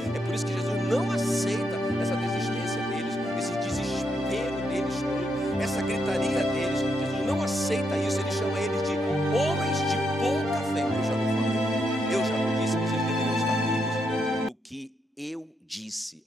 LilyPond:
<<
  \new Staff \with { instrumentName = "Violin section" } { \time 4/4 \key g \dorian \tempo 4 = 67 d''2 g''4. f''8 | e''4 d''4 e''2 | d''2 g''4. f''8 | e''2 a''4. g''8 | }
  \new Staff \with { instrumentName = "Violin section" } { \time 4/4 \key g \dorian << { d''1 | c''1~ | c''4 bes'2. | a'1 | } \\ { g'1 | g'1 | g'1 | e'1 | } >> }
  \new Staff \with { instrumentName = "Grand piano" } { \time 4/4 \key g \dorian bes,16 d'16 c'16 d'16 g'16 d'16 d''16 d'16 bes,16 bes16 a16 d'16 g'16 d'16 d''16 d'16 | c,16 d'16 c'16 d'16 g'8 c''16 d'16 g,16 d'16 c'16 d'16 g'16 d'16 c''16 d'16 | g,16 d'16 c'16 d'16 g'16 d'16 bes'16 d'16 d16 d'16 c'16 d'16 g'16 d'16 bes'16 d'16 | a,16 c'16 bes16 c'16 e'16 c'16 a'16 c'16 e16 c'16 bes16 c'16 e'16 c'16 a'16 c'16 | }
  \new Staff \with { instrumentName = "Viola section" } { \time 4/4 \key g \dorian <g d'>1 | <g d'>1 | <g d'>1 | c'1 | }
  \new Staff \with { instrumentName = "Cello section" } { \clef bass \time 4/4 \key g \dorian bes,1 | c1 | g,1 | a,1 | }
>>